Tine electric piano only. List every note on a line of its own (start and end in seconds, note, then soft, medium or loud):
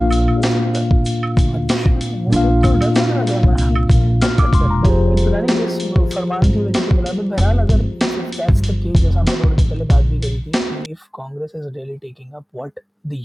0.00 2.26 A#2 medium
0.00 2.27 A#3 medium
0.00 2.28 D4 medium
0.00 2.29 F4 medium
0.00 2.30 F5 medium
2.27 4.78 A#2 medium
2.27 4.79 A#3 medium
2.32 4.81 D4 medium
2.32 4.82 F4 medium
2.36 4.83 F5 medium
4.21 4.38 F6 medium
4.39 4.53 D6 medium
4.54 4.70 C6 medium
4.70 5.00 A#5 medium
4.81 7.31 F3 medium
4.81 7.33 F4 medium
4.86 7.34 G4 medium
4.86 7.35 G#4 medium
4.90 7.36 C5 medium